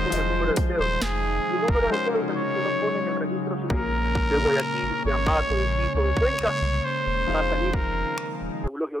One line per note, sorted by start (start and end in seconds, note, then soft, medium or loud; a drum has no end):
0.00 0.11 G#3 soft
0.00 3.66 G#3 medium
0.00 0.10 C#4 medium
0.00 0.12 D#4 soft
0.00 0.12 F#4 soft
0.00 0.12 A#4 soft
0.00 0.52 C5 medium
0.00 0.12 C#5 medium
0.10 0.50 F1 loud
0.10 1.89 C3 medium
0.10 1.86 F3 medium
0.10 1.89 F3 medium
0.10 3.66 D#4 medium
0.10 1.87 F4 medium
0.10 1.87 G#4 medium
0.10 1.88 C5 medium
0.10 1.88 D#5 medium
0.10 closed hi-hat medium
0.56 kick loud
0.56 closed hi-hat medium
0.79 0.98 D#1 medium
0.79 1.04 C5 medium
1.01 1.39 F1 loud
1.01 1.71 G#4 medium
1.01 snare loud
1.01 closed hi-hat medium
1.68 1.87 F#1 medium
1.68 1.91 A#4 medium
1.68 kick loud
1.89 3.68 C#3 medium
1.89 3.68 F#3 medium
1.89 3.66 G#3 medium
1.89 3.67 C#4 medium
1.89 3.66 D#4 medium
1.89 3.66 F#4 medium
1.89 3.67 A#4 medium
1.89 2.08 C5 loud
2.37 3.22 C#5 medium
3.69 4.46 A#1 loud
3.69 7.24 A#2 medium
3.69 7.25 C#3 medium
3.69 8.68 G#3 medium
3.69 7.24 A#3 medium
3.69 7.25 A#3 medium
3.69 7.25 C#4 medium
3.69 7.24 C#4 medium
3.69 7.25 G#4 medium
3.69 5.01 A#4 loud
3.69 7.25 A#4 medium
3.69 kick loud
4.15 kick medium
4.60 finger snap loud
4.82 4.91 G#1 soft
5.04 5.42 G#1 medium
5.04 5.91 C#5 loud
5.27 kick loud
5.49 5.87 A#1 loud
5.94 6.13 C#2 medium
5.94 6.86 C#5 loud
6.17 kick medium
6.39 6.48 C2 soft
6.39 finger snap loud
6.61 6.80 C2 medium
6.85 7.76 C5 loud
7.06 7.25 E1 medium
7.27 8.04 F1 loud
7.27 8.68 D#3 medium
7.27 8.68 F3 medium
7.27 8.68 C4 medium
7.27 8.68 D#4 medium
7.27 8.68 G#4 medium
7.27 8.68 F5 medium
7.73 8.36 A#4 medium
7.73 kick loud
8.18 finger snap loud
8.40 8.49 D#1 soft
8.63 8.68 D#1 medium
8.63 8.68 G#4 medium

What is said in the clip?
como el número de cédula. Mi número de cédula, si usted lo pone en el registro civil de Guayaquil, de Ambato, de Quito, de Cuenca, va a salir Eulogio